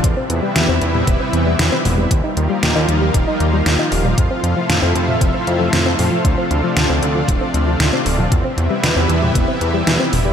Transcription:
0.04 E2 B2 C3 E3 G3 B3 E4, kick, closed hi-hat
0.17 C4
0.30 E2, closed hi-hat
0.43 G3
0.56 E2 B2, snare, closed hi-hat
0.68 E2 C4
0.82 E2, closed hi-hat
0.94 G3, mid tom
1.07 E1 B2, kick, closed hi-hat
1.20 C4
1.33 E2, closed hi-hat
1.46 G3
1.59 E2 B2, snare, closed hi-hat
1.72 C4
1.85 E1, open hi-hat, mid tom
1.98 G3
2.11 D#2 A#2 D#3 F3 G3 A#3 F4, kick, closed hi-hat
2.24 D#4
2.37 D#2, closed hi-hat
2.50 G3
2.63 D#2 A#2, snare, closed hi-hat
2.75 D#2 D#4
2.88 D#2, closed hi-hat
3.01 G3
3.14 D#1 A#2, kick, closed hi-hat
3.27 D#4
3.40 D#2, closed hi-hat
3.53 G3
3.66 D#2 A#2, snare, closed hi-hat
3.79 D#4
3.92 D#1, open hi-hat
4.05 G3, mid tom
4.18 F2 A2 C3 A3 E4, kick, closed hi-hat
4.31 C4
4.43 F2, closed hi-hat
4.56 F3
4.69 F2 A2, snare, closed hi-hat
4.82 F2 C4
4.95 F2, closed hi-hat
5.08 F3, mid tom
5.21 F1 A2, kick, closed hi-hat
5.34 C4
5.47 F2, closed hi-hat
5.60 F3
5.73 F2 A2, snare, closed hi-hat
5.86 C4
5.99 F2, open hi-hat, mid tom
6.12 F3
6.25 D2 A2 D4, kick, closed hi-hat
6.38 C4
6.51 D2, closed hi-hat
6.64 F3
6.76 D2 A2, snare, closed hi-hat
6.89 D2 C4
7.02 D2, closed hi-hat
7.15 F3
7.28 D1 A2, kick, closed hi-hat
7.41 C4
7.54 D2, closed hi-hat
7.67 F3
7.80 D2 A2, snare, closed hi-hat
7.93 C4
8.06 D1, open hi-hat
8.19 F3, mid tom
8.32 E2 B2 E3 G3 B3 E4, kick, closed hi-hat
8.45 C4
8.57 E2, closed hi-hat
8.70 G3
8.83 E2 B2, snare, closed hi-hat
8.96 E2 C4
9.09 E2, closed hi-hat
9.22 G3, mid tom
9.35 E1 B2, kick, closed hi-hat
9.48 C4
9.61 E2, closed hi-hat
9.74 G3
9.87 E2 B2, snare, closed hi-hat
10.00 C4
10.13 E1, open hi-hat, mid tom
10.25 G3

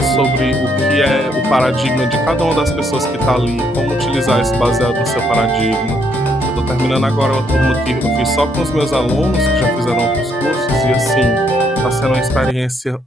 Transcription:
Already playing: C3 D#4 A#4 C5
0.00 C4 D#5 F5
0.11 C2 A#3 D#4 G4, pandeiro
0.22 D#4 A#4 C5 D#5, pandeiro
0.35 A#3 D#4 G4 A#4 C5 D#5, pandeiro
0.51 G2, pandeiro
0.64 A#4 C5 D#5, pandeiro
0.76 A#3 D#4 G4 A#4 C5 D5 D#5, pandeiro
0.88 A#4 C5 D#5, pandeiro
1.04 F2 F3 A3 D#4 F4 F#4 A4 C5 D#5, pandeiro
1.19 A4 C5 D#5, pandeiro
1.29 D#5 F5, pandeiro
1.43 A3 D#4 F4 F#4 A4 C5 D#5, pandeiro
1.58 F2 C3 C#5, pandeiro
1.72 A4 C5 C#5 D#5, pandeiro
1.83 A3 D#4 F4 F#4 A4 C5 D#5, pandeiro
1.96 A4 C5 D5 D#5, pandeiro
2.11 A#1 A#3 D4 A4 C5 D5 F5 A#5, pandeiro
2.27 A#1 C5, pandeiro
2.38 A4 D5 F5 A#5, pandeiro
2.45 C5
2.50 D4 A4 A#4 C5 D5 F5 A#5, pandeiro
2.66 F2 F3, pandeiro
2.79 D4 A4 C5 D5 F5 A#5, pandeiro
2.91 A4 D5 F5 A#5, pandeiro
3.03 D5 F5 A#5, pandeiro
3.19 A#1 A#3 D4 F4 A4 C5 D5 F5 A#5, pandeiro
3.34 D5 F5 A#5, pandeiro
3.47 pandeiro
3.58 D4 A4 C5 D5 F5 A#5, pandeiro
3.73 A#1 F3 D5, pandeiro
3.88 C5 D5 F5 A#5, pandeiro
3.98 D4 A4 A#4 C5 D5 F5 A#5, pandeiro
4.10 C5 D5 F5 A#5, pandeiro
4.26 A1 A3 F4 G4 A4 C#5 G5, pandeiro
4.41 A1, pandeiro
4.52 G4 A4 C#5 G5, pandeiro
4.65 F4 G4 A4 C#5 D5 G5, pandeiro
4.80 E2 G4, pandeiro
4.95 F4 G4 A4 C#5 G5, pandeiro
5.05 G4 A4 C#5 E5 G5, pandeiro
5.17 A4 C#5 F5 G5, pandeiro
5.33 A1 A3 F4 G4 A4 C#5 G5, pandeiro
5.48 A4 C#5 G5, pandeiro
5.60 pandeiro
5.71 F4 G4 A4 C#5 G5, pandeiro
5.87 A1 E3 G4, pandeiro
6.01 A4 C#5 G5, pandeiro
6.11 C#2 F4 G4 A4 C#5 G5, pandeiro
6.24 A4 C#5 G5, pandeiro
6.40 D2 D3 C4 F4 A4 C5 D5, pandeiro
6.56 D2, pandeiro
6.66 F4 A4 C5 D5, pandeiro
6.78 C4 F4 A4 C5 D5, pandeiro
6.95 A1 A3, pandeiro
7.08 C4 F4 A4 C5 D5, pandeiro
7.19 F4 A4 C5 D5, pandeiro
7.31 A4 C5 D5, pandeiro
7.47 D2 D3 C4 E4 F4 A4 C5 D5, pandeiro
7.61 A4 C5 D5, pandeiro
7.74 E5, pandeiro
7.85 C4 F4 A4 C5 D5, pandeiro
8.01 D2 A3 D4 F5, pandeiro
8.15 A4 C5 D5, pandeiro
8.26 C4 F4 A4 C5 D5, pandeiro
8.38 A4 C5 D5, pandeiro
8.54 C2 C4 D#4 A#4 C5 D5 D#5, pandeiro
8.69 C2, pandeiro
8.80 D#4 A#4 C5 D#5, pandeiro
8.93 D#4 A#4 C5 D5 D#5, pandeiro
9.09 C2 G3, pandeiro
9.22 D#4 A#4 C5 D5 D#5, pandeiro
9.34 D#4 A#4 C5 D#5, pandeiro
9.46 A#4 C5 D#5, pandeiro
9.61 F2 F3 D#4 F4 A4 C5 D5 D#5, pandeiro
9.76 A4 C5 D#5, pandeiro
9.87 F5, pandeiro
9.99 D#4 F4 A4 C5 D5 D#5, pandeiro
10.15 F2 C3 D#5, pandeiro
10.29 A4 C5 D5 D#5, pandeiro
10.41 D#4 F4 A4 C5 D5 D#5, pandeiro
10.53 A4 C5 D5 D#5, pandeiro
10.69 A#1 A#3 D4 G4 A#4 C5 D5 E5 G5, pandeiro
10.83 A#1, pandeiro
10.94 D4 G4 A#4 C5 D5 G5, pandeiro
11.06 D4 A#4 D5 G5, pandeiro
11.22 F2 F3, pandeiro
11.36 D4 G4 A#4 C5 D5 G5, pandeiro
11.47 D4 A#4 C5 D5 G5, pandeiro
11.60 A#4 D5 G5, pandeiro
11.76 A#1 A#3 D4 G4 A#4 C5 D5 G5, pandeiro
11.90 A#4 D5 G5, pandeiro
12.01 D4 G4 C5, pandeiro
12.14 D4 A#4 D5 G5, pandeiro
12.29 D2 F3 D5, pandeiro
12.43 D4 G4 A#4 C5 D5 G5, pandeiro

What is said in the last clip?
sobre o que é o paradigma de cada uma das pessoas que está ali, como utilizar isso baseado no seu paradigma. Eu estou terminando agora uma turma que eu fiz só com os meus alunos, que já fizeram outros cursos, e assim, está sendo uma experiência